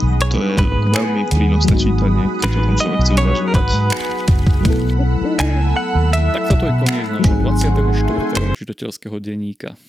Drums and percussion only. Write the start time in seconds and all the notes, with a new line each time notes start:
0.21 closed hi-hat
0.57 kick, closed hi-hat
0.94 finger snap, closed hi-hat
1.31 closed hi-hat
1.68 kick, closed hi-hat
2.42 finger snap, closed hi-hat
3.17 closed hi-hat
3.54 kick, closed hi-hat
3.90 finger snap, closed hi-hat
4.28 kick, closed hi-hat
4.47 kick
4.65 kick, closed hi-hat
5.39 finger snap, closed hi-hat
6.13 closed hi-hat
6.50 kick, closed hi-hat
6.86 finger snap, closed hi-hat
7.24 kick, closed hi-hat
7.61 closed hi-hat
8.35 finger snap, closed hi-hat